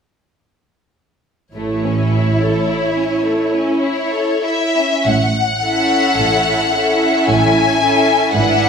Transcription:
0, 0, Header, 1, 6, 480
1, 0, Start_track
1, 0, Key_signature, 3, "major"
1, 0, Tempo, 1138520
1, 651, Time_signature, 3, 2, 24, 8
1, 1606, Tempo, 1247401
1, 2086, Tempo, 1113173
1, 3046, Tempo, 1073345
1, 3675, End_track
2, 0, Start_track
2, 0, Title_t, "Violin section"
2, 0, Program_c, 0, 48
2, 650, Note_on_c, 0, 73, 26
2, 1589, Note_off_c, 0, 73, 0
2, 1607, Note_on_c, 0, 73, 40
2, 1835, Note_off_c, 0, 73, 0
2, 1849, Note_on_c, 0, 76, 48
2, 2086, Note_off_c, 0, 76, 0
2, 2088, Note_on_c, 0, 78, 44
2, 3046, Note_on_c, 0, 80, 44
2, 3048, Note_off_c, 0, 78, 0
2, 3519, Note_on_c, 0, 78, 54
2, 3523, Note_off_c, 0, 80, 0
2, 3675, Note_off_c, 0, 78, 0
2, 3675, End_track
3, 0, Start_track
3, 0, Title_t, "Violin section"
3, 0, Program_c, 1, 48
3, 655, Note_on_c, 1, 57, 23
3, 765, Note_off_c, 1, 57, 0
3, 776, Note_on_c, 1, 61, 24
3, 894, Note_off_c, 1, 61, 0
3, 896, Note_on_c, 1, 64, 24
3, 1012, Note_off_c, 1, 64, 0
3, 1013, Note_on_c, 1, 69, 27
3, 1127, Note_on_c, 1, 64, 29
3, 1128, Note_off_c, 1, 69, 0
3, 1243, Note_off_c, 1, 64, 0
3, 1251, Note_on_c, 1, 61, 30
3, 1365, Note_off_c, 1, 61, 0
3, 1366, Note_on_c, 1, 57, 32
3, 1484, Note_off_c, 1, 57, 0
3, 1485, Note_on_c, 1, 61, 36
3, 1608, Note_off_c, 1, 61, 0
3, 1608, Note_on_c, 1, 64, 36
3, 1725, Note_on_c, 1, 69, 33
3, 1726, Note_off_c, 1, 64, 0
3, 1846, Note_on_c, 1, 64, 29
3, 1850, Note_off_c, 1, 69, 0
3, 1971, Note_off_c, 1, 64, 0
3, 1972, Note_on_c, 1, 61, 33
3, 2086, Note_off_c, 1, 61, 0
3, 2329, Note_on_c, 1, 69, 33
3, 2330, Note_on_c, 1, 76, 33
3, 2802, Note_off_c, 1, 69, 0
3, 2803, Note_off_c, 1, 76, 0
3, 2811, Note_on_c, 1, 69, 29
3, 2812, Note_on_c, 1, 76, 33
3, 3273, Note_off_c, 1, 69, 0
3, 3274, Note_off_c, 1, 76, 0
3, 3286, Note_on_c, 1, 69, 30
3, 3287, Note_on_c, 1, 76, 29
3, 3520, Note_off_c, 1, 69, 0
3, 3521, Note_off_c, 1, 76, 0
3, 3526, Note_on_c, 1, 71, 31
3, 3527, Note_on_c, 1, 76, 34
3, 3675, Note_off_c, 1, 71, 0
3, 3675, Note_off_c, 1, 76, 0
3, 3675, End_track
4, 0, Start_track
4, 0, Title_t, "Viola section"
4, 0, Program_c, 2, 48
4, 650, Note_on_c, 2, 64, 28
4, 1989, Note_off_c, 2, 64, 0
4, 2330, Note_on_c, 2, 61, 29
4, 2330, Note_on_c, 2, 64, 26
4, 2803, Note_off_c, 2, 61, 0
4, 2803, Note_off_c, 2, 64, 0
4, 2811, Note_on_c, 2, 61, 34
4, 2811, Note_on_c, 2, 64, 35
4, 3273, Note_off_c, 2, 61, 0
4, 3273, Note_off_c, 2, 64, 0
4, 3281, Note_on_c, 2, 61, 31
4, 3281, Note_on_c, 2, 64, 32
4, 3517, Note_off_c, 2, 64, 0
4, 3518, Note_off_c, 2, 61, 0
4, 3523, Note_on_c, 2, 62, 35
4, 3524, Note_on_c, 2, 64, 31
4, 3675, Note_off_c, 2, 62, 0
4, 3675, Note_off_c, 2, 64, 0
4, 3675, End_track
5, 0, Start_track
5, 0, Title_t, "Cello section"
5, 0, Program_c, 3, 48
5, 648, Note_on_c, 3, 45, 28
5, 1047, Note_off_c, 3, 45, 0
5, 2085, Note_on_c, 3, 45, 43
5, 2507, Note_off_c, 3, 45, 0
5, 2572, Note_on_c, 3, 45, 38
5, 2983, Note_off_c, 3, 45, 0
5, 3043, Note_on_c, 3, 45, 42
5, 3455, Note_off_c, 3, 45, 0
5, 3521, Note_on_c, 3, 44, 41
5, 3675, Note_off_c, 3, 44, 0
5, 3675, End_track
6, 0, Start_track
6, 0, Title_t, "Double bass section"
6, 0, Program_c, 4, 48
6, 649, Note_on_c, 4, 33, 30
6, 1047, Note_off_c, 4, 33, 0
6, 2085, Note_on_c, 4, 33, 41
6, 2507, Note_off_c, 4, 33, 0
6, 2573, Note_on_c, 4, 33, 32
6, 2983, Note_off_c, 4, 33, 0
6, 3046, Note_on_c, 4, 33, 40
6, 3457, Note_off_c, 4, 33, 0
6, 3525, Note_on_c, 4, 32, 45
6, 3675, Note_off_c, 4, 32, 0
6, 3675, End_track
0, 0, End_of_file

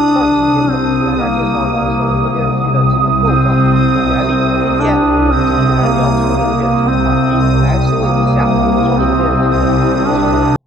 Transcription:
0, 0, Header, 1, 4, 480
1, 0, Start_track
1, 0, Key_signature, -3, "minor"
1, 0, Tempo, 1036269
1, 1260, Time_signature, 4, 2, 24, 8
1, 2699, Tempo, 1052632
1, 4858, End_track
2, 0, Start_track
2, 0, Title_t, "Synth texture"
2, 0, Program_c, 0, 99
2, 0, Note_on_c, 0, 87, 66
2, 4858, Note_off_c, 0, 87, 0
2, 4858, End_track
3, 0, Start_track
3, 0, Title_t, "Duduk"
3, 0, Program_c, 1, 69
3, 0, Note_on_c, 1, 62, 94
3, 323, Note_on_c, 1, 60, 74
3, 330, Note_off_c, 1, 62, 0
3, 563, Note_on_c, 1, 58, 70
3, 570, Note_off_c, 1, 60, 0
3, 793, Note_off_c, 1, 58, 0
3, 805, Note_on_c, 1, 58, 66
3, 1134, Note_off_c, 1, 58, 0
3, 1507, Note_on_c, 1, 60, 93
3, 1962, Note_off_c, 1, 60, 0
3, 1979, Note_on_c, 1, 60, 77
3, 2223, Note_on_c, 1, 62, 84
3, 2230, Note_off_c, 1, 60, 0
3, 2462, Note_on_c, 1, 60, 88
3, 2469, Note_off_c, 1, 62, 0
3, 2708, Note_on_c, 1, 58, 77
3, 2715, Note_off_c, 1, 60, 0
3, 2942, Note_off_c, 1, 58, 0
3, 2948, Note_on_c, 1, 58, 71
3, 3182, Note_on_c, 1, 60, 81
3, 3188, Note_off_c, 1, 58, 0
3, 3534, Note_off_c, 1, 60, 0
3, 3666, Note_on_c, 1, 58, 75
3, 4146, Note_on_c, 1, 60, 73
3, 4152, Note_off_c, 1, 58, 0
3, 4629, Note_on_c, 1, 62, 71
3, 4636, Note_off_c, 1, 60, 0
3, 4858, Note_off_c, 1, 62, 0
3, 4858, End_track
4, 0, Start_track
4, 0, Title_t, "Synth drone"
4, 0, Program_c, 2, 95
4, 0, Note_on_c, 2, 36, 66
4, 0, Note_on_c, 2, 48, 71
4, 4858, Note_off_c, 2, 36, 0
4, 4858, Note_off_c, 2, 48, 0
4, 4858, End_track
0, 0, End_of_file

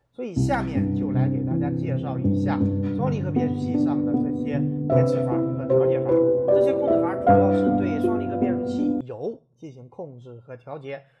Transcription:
0, 0, Header, 1, 2, 480
1, 0, Start_track
1, 0, Key_signature, 0, "major"
1, 0, Tempo, 783290
1, 218, Time_signature, 6, 3, 24, 8
1, 693, Tempo, 742574
1, 2133, Tempo, 784314
1, 4533, Tempo, 755668
1, 5630, End_track
2, 0, Start_track
2, 0, Title_t, "Felt piano"
2, 0, Program_c, 0, 0
2, 221, Note_on_c, 0, 36, 41
2, 349, Control_c, 0, 64, 127
2, 461, Note_on_c, 0, 43, 30
2, 694, Note_on_c, 0, 48, 34
2, 935, Note_on_c, 0, 52, 35
2, 1164, Note_off_c, 0, 48, 0
2, 1174, Note_on_c, 0, 48, 34
2, 1385, Note_off_c, 0, 43, 0
2, 1409, Note_on_c, 0, 43, 35
2, 1624, Note_off_c, 0, 36, 0
2, 1627, Note_off_c, 0, 52, 0
2, 1635, Note_off_c, 0, 43, 0
2, 1635, Note_off_c, 0, 48, 0
2, 1645, Note_on_c, 0, 43, 44
2, 1656, Control_c, 0, 64, 0
2, 1778, Control_c, 0, 64, 127
2, 1887, Note_on_c, 0, 50, 37
2, 2134, Note_on_c, 0, 59, 43
2, 2368, Note_on_c, 0, 62, 44
2, 2601, Note_off_c, 0, 59, 0
2, 2610, Note_on_c, 0, 59, 37
2, 2822, Note_off_c, 0, 50, 0
2, 2847, Note_on_c, 0, 50, 38
2, 3063, Note_off_c, 0, 43, 0
2, 3066, Note_off_c, 0, 62, 0
2, 3074, Note_on_c, 0, 76, 64
2, 3076, Note_off_c, 0, 59, 0
2, 3081, Note_off_c, 0, 50, 0
2, 3086, Note_on_c, 0, 48, 47
2, 3087, Note_on_c, 0, 71, 45
2, 3098, Control_c, 0, 64, 0
2, 3198, Control_c, 0, 64, 127
2, 3329, Note_on_c, 0, 64, 35
2, 3564, Note_on_c, 0, 72, 58
2, 3573, Note_on_c, 0, 67, 40
2, 3582, Note_off_c, 0, 76, 0
2, 3792, Note_off_c, 0, 71, 0
2, 3795, Note_off_c, 0, 72, 0
2, 3803, Note_on_c, 0, 71, 61
2, 3808, Note_off_c, 0, 64, 0
2, 3817, Note_on_c, 0, 64, 37
2, 4044, Note_on_c, 0, 74, 55
2, 4053, Note_off_c, 0, 67, 0
2, 4060, Note_off_c, 0, 71, 0
2, 4062, Note_on_c, 0, 67, 37
2, 4285, Note_on_c, 0, 76, 65
2, 4290, Note_off_c, 0, 64, 0
2, 4299, Note_off_c, 0, 74, 0
2, 4299, Note_on_c, 0, 64, 39
2, 4509, Note_off_c, 0, 48, 0
2, 4522, Note_off_c, 0, 67, 0
2, 4524, Note_on_c, 0, 77, 70
2, 4528, Note_off_c, 0, 64, 0
2, 4531, Note_on_c, 0, 71, 51
2, 4533, Note_on_c, 0, 43, 47
2, 4535, Note_off_c, 0, 76, 0
2, 4542, Control_c, 0, 64, 0
2, 4661, Control_c, 0, 64, 127
2, 4777, Note_on_c, 0, 59, 36
2, 5011, Note_on_c, 0, 65, 45
2, 5245, Note_off_c, 0, 59, 0
2, 5255, Note_on_c, 0, 59, 41
2, 5488, Note_on_c, 0, 62, 39
2, 5630, Note_off_c, 0, 43, 0
2, 5630, Note_off_c, 0, 59, 0
2, 5630, Note_off_c, 0, 62, 0
2, 5630, Note_off_c, 0, 65, 0
2, 5630, Note_off_c, 0, 71, 0
2, 5630, Note_off_c, 0, 77, 0
2, 5630, End_track
0, 0, End_of_file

